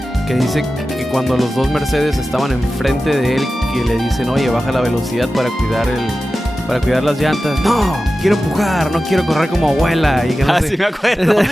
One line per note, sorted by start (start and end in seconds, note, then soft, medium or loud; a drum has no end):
0.00 0.85 D3 medium
0.00 0.36 G#3 medium
0.00 0.37 C4 medium
0.00 0.37 D4 medium
0.00 0.37 G4 medium
0.00 0.36 C5 medium
0.00 0.42 F5 loud
0.00 0.38 G5 medium
0.00 closed hi-hat medium
0.15 0.40 G#1 medium
0.15 kick medium
0.15 snare soft
0.15 closed hi-hat medium
0.27 closed hi-hat medium
0.27 high conga medium
0.40 0.50 A#1 loud
0.40 0.89 G#3 medium
0.40 0.89 C#4 medium
0.40 0.90 D4 medium
0.40 0.46 E4 medium
0.40 0.89 A#4 medium
0.40 0.77 E5 medium
0.40 0.89 F#5 medium
0.40 snare loud
0.40 muted conga soft
0.47 0.93 F#4 medium
0.52 0.62 C#2 medium
0.52 closed hi-hat medium
0.52 high conga soft
0.64 0.74 C#2 medium
0.64 closed hi-hat medium
0.64 muted conga soft
0.64 low conga medium
0.76 0.89 D2 medium
0.76 0.83 D5 medium
0.76 closed hi-hat soft
0.88 1.09 D#2 loud
0.88 4.32 D#3 medium
0.88 2.58 A#3 medium
0.88 2.59 C4 medium
0.88 2.59 F4 medium
0.88 2.60 G4 medium
0.88 8.27 C5 medium
0.88 1.42 D#5 loud
0.88 2.85 F5 medium
0.88 2.85 G5 loud
0.88 closed hi-hat medium
0.88 muted conga soft
0.88 low conga medium
1.01 closed hi-hat medium
1.14 closed hi-hat medium
1.26 1.36 D#2 medium
1.26 closed hi-hat medium
1.26 high conga medium
1.39 2.63 G5 loud
1.39 snare loud
1.39 muted conga soft
1.39 high conga medium
1.51 closed hi-hat medium
1.51 high conga medium
1.64 1.84 C2 loud
1.64 kick medium
1.64 closed hi-hat medium
1.64 muted conga soft
1.64 low conga medium
1.77 snare soft
1.77 closed hi-hat medium
1.88 kick medium
1.88 closed hi-hat medium
1.88 muted conga soft
1.88 high conga medium
2.00 closed hi-hat medium
2.13 2.33 D#2 medium
2.13 kick medium
2.13 closed hi-hat medium
2.13 muted conga soft
2.25 closed hi-hat medium
2.25 high conga medium
2.39 snare loud
2.50 kick loud
2.50 closed hi-hat medium
2.50 high conga soft
2.62 2.87 B1 medium
2.62 2.85 A#3 medium
2.62 2.87 C4 medium
2.62 2.87 F4 medium
2.62 2.87 G4 medium
2.62 kick medium
2.62 open hi-hat medium
2.62 muted conga soft
2.62 low conga medium
2.74 closed hi-hat soft
2.86 3.07 C2 loud
2.86 4.32 A#3 medium
2.86 4.32 D4 medium
2.86 4.33 D#4 medium
2.86 4.33 G4 medium
2.86 4.34 D5 medium
2.86 4.34 A#5 medium
2.86 kick loud
2.86 closed hi-hat medium
2.86 muted conga soft
2.86 low conga medium
3.00 closed hi-hat medium
3.12 closed hi-hat medium
3.12 muted conga soft
3.24 3.34 C2 loud
3.24 closed hi-hat medium
3.24 high conga medium
3.37 3.88 D6 loud
3.37 snare loud
3.37 high conga medium
3.49 closed hi-hat medium
3.49 high conga medium
3.61 3.82 C2 medium
3.61 kick medium
3.61 closed hi-hat medium
3.61 muted conga soft
3.61 low conga medium
3.75 snare soft
3.75 closed hi-hat medium
3.86 3.98 A#5 medium
3.86 kick medium
3.86 closed hi-hat medium
3.86 muted conga soft
3.86 high conga medium
3.98 4.33 G5 loud
3.98 closed hi-hat medium
4.11 4.31 A#1 medium
4.11 kick loud
4.11 closed hi-hat medium
4.23 closed hi-hat medium
4.23 high conga medium
4.35 4.45 F1 loud
4.35 4.85 A3 medium
4.35 4.84 C4 medium
4.35 4.85 D#4 medium
4.35 4.84 F4 medium
4.35 4.85 G4 medium
4.35 4.84 D#5 medium
4.35 4.71 F5 medium
4.35 4.84 A5 medium
4.35 snare loud
4.48 4.60 A1 medium
4.48 closed hi-hat medium
4.48 high conga soft
4.60 4.70 G#1 medium
4.60 closed hi-hat medium
4.60 muted conga soft
4.60 low conga medium
4.72 4.82 A1 medium
4.72 4.96 F5 medium
4.72 closed hi-hat soft
4.84 5.05 A#1 loud
4.84 6.78 G#3 medium
4.84 6.79 C4 medium
4.84 6.79 D4 medium
4.84 6.79 F4 medium
4.84 6.80 G#4 medium
4.84 8.76 F5 medium
4.84 6.81 A#5 medium
4.84 closed hi-hat medium
4.84 muted conga soft
4.84 low conga medium
4.97 closed hi-hat medium
5.09 closed hi-hat medium
5.09 muted conga soft
5.21 5.32 A#1 medium
5.21 closed hi-hat medium
5.21 high conga medium
5.35 5.87 C6 loud
5.35 snare loud
5.35 muted conga soft
5.35 high conga medium
5.47 closed hi-hat medium
5.47 high conga medium
5.59 5.79 G#1 medium
5.59 kick medium
5.59 closed hi-hat medium
5.59 muted conga soft
5.59 low conga medium
5.72 snare soft
5.72 closed hi-hat soft
5.84 5.97 G#5 medium
5.84 kick medium
5.84 closed hi-hat medium
5.84 high conga medium
5.96 6.36 G5 loud
5.96 closed hi-hat medium
6.08 6.28 C2 medium
6.08 snare soft
6.08 closed hi-hat medium
6.08 muted conga soft
6.21 closed hi-hat medium
6.21 high conga medium
6.34 6.71 F5 medium
6.34 snare loud
6.45 kick loud
6.45 closed hi-hat medium
6.45 high conga medium
6.57 6.78 A1 loud
6.57 closed hi-hat medium
6.57 muted conga soft
6.57 low conga medium
6.70 6.94 F5 medium
6.70 closed hi-hat soft
6.82 7.03 A#1 loud
6.82 8.29 G3 medium
6.82 8.27 G#3 medium
6.82 8.28 C4 medium
6.82 8.28 D4 medium
6.82 8.29 F4 medium
6.82 8.78 G#5 medium
6.82 kick loud
6.82 closed hi-hat medium
6.82 muted conga soft
6.82 low conga medium
6.95 closed hi-hat medium
7.07 closed hi-hat medium
7.07 muted conga soft
7.20 7.30 A#1 loud
7.20 closed hi-hat medium
7.20 high conga medium
7.33 7.78 D6 loud
7.33 snare loud
7.33 muted conga soft
7.33 high conga medium
7.44 closed hi-hat medium
7.44 high conga medium
7.57 7.77 A#1 medium
7.57 kick medium
7.57 closed hi-hat medium
7.57 muted conga soft
7.57 low conga medium
7.70 snare soft
7.70 closed hi-hat soft
7.82 7.88 A#5 loud
7.82 kick medium
7.82 closed hi-hat medium
7.82 high conga medium
7.93 8.52 G#5 loud
7.93 closed hi-hat medium
8.06 8.31 G#1 medium
8.06 kick loud
8.06 snare soft
8.06 closed hi-hat medium
8.19 snare soft
8.19 closed hi-hat medium
8.19 high conga medium
8.30 8.41 A#1 loud
8.30 8.80 G#3 medium
8.30 8.80 C#4 medium
8.30 8.80 D4 medium
8.30 8.80 F#4 medium
8.30 8.81 F#4 medium
8.30 8.80 A#4 medium
8.30 snare loud
8.43 8.53 C#2 medium
8.43 closed hi-hat medium
8.43 high conga soft
8.55 8.66 C#2 medium
8.55 9.50 G5 loud
8.55 closed hi-hat medium
8.55 muted conga soft
8.55 low conga medium
8.67 8.78 D2 medium
8.67 closed hi-hat soft
8.80 9.00 D#2 medium
8.80 9.77 A#3 medium
8.80 9.77 C4 medium
8.80 10.47 F4 medium
8.80 9.78 F4 medium
8.80 9.78 G4 medium
8.80 9.78 C5 medium
8.80 9.78 D#5 medium
8.80 10.47 G5 loud
8.80 closed hi-hat medium
8.80 low conga medium
8.93 closed hi-hat medium
9.05 closed hi-hat medium
9.05 muted conga soft
9.17 9.27 D#2 loud
9.17 closed hi-hat medium
9.17 high conga medium
9.30 snare loud
9.30 muted conga soft
9.30 high conga medium
9.42 closed hi-hat medium
9.42 high conga medium
9.54 9.75 C2 medium
9.54 10.25 D5 medium
9.54 kick medium
9.54 closed hi-hat medium
9.54 low conga medium
9.68 snare soft
9.68 closed hi-hat medium
9.78 9.89 G1 loud
9.78 10.47 A#3 medium
9.78 10.47 D4 medium
9.78 10.47 F4 medium
9.78 10.47 G4 medium
9.78 10.47 A#4 medium
9.78 10.47 D5 medium
9.78 kick medium
9.78 closed hi-hat medium
9.78 high conga medium
9.91 closed hi-hat medium
10.04 10.14 G2 medium
10.04 kick loud
10.04 closed hi-hat medium
10.16 10.26 F2 medium
10.16 snare soft
10.16 closed hi-hat medium
10.16 high conga medium
10.30 snare loud
10.41 10.47 A#1 medium
10.41 kick medium
10.41 closed hi-hat medium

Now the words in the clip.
que dice que cuando los dos Mercedes estaban enfrente de él, que le dicen, oye, baja la velocidad para cuidar el... Para cuidar las llantas. No, quiero empujar, no quiero correr como abuela. Y que no Ah, sé- sí me acuerdo.